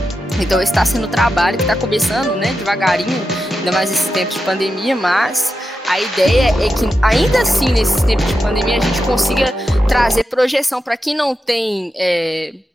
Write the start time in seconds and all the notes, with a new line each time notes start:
Already playing: G2 D3 A#3 F4 G4 C5 D5 G5, riser
0.10 closed hi-hat
0.32 kick, snare, closed hi-hat
0.53 F5, closed hi-hat
0.74 kick, snare, closed hi-hat
0.96 closed hi-hat
1.17 D5, kick, snare, closed hi-hat
1.38 closed hi-hat
1.59 C5, kick, snare, closed hi-hat
1.81 closed hi-hat
2.02 kick, snare, closed hi-hat
2.23 D5, closed hi-hat
2.44 kick, snare, closed hi-hat
2.66 closed hi-hat
2.87 G#2 D#3 C4 G#4 D#5, kick, snare, closed hi-hat
3.04 D#5, snare, closed hi-hat
3.30 D#5, kick, snare, closed hi-hat
3.43 A#5
3.51 snare, closed hi-hat
3.72 D#5, kick, snare, closed hi-hat
3.93 snare, closed hi-hat
4.15 D#5, kick, snare, closed hi-hat
4.36 snare, closed hi-hat
5.85 snare
5.99 snare
6.13 snare
6.27 G1 G3 D4 F4 G4 A#4, kick, closed hi-hat, crash, sub drop
6.49 F1, closed hi-hat
6.66 D5
6.70 closed hi-hat
6.91 kick, closed hi-hat
7.13 G1, snare, clap, closed hi-hat
7.29 G5
7.34 G1, closed hi-hat
7.55 closed hi-hat
7.67 finger snap, kick
7.76 closed hi-hat
7.98 G1, kick, closed hi-hat
8.19 F1, snare, closed hi-hat
8.31 finger snap, kick
8.40 closed hi-hat
8.62 G1, finger snap, closed hi-hat
8.83 snare, clap, closed hi-hat
9.04 closed hi-hat
9.25 closed hi-hat
9.37 finger snap
9.47 closed hi-hat
9.68 G#1 G#3 G#4 C5 D#5, kick, closed hi-hat
9.89 D#1, closed hi-hat
10.10 closed hi-hat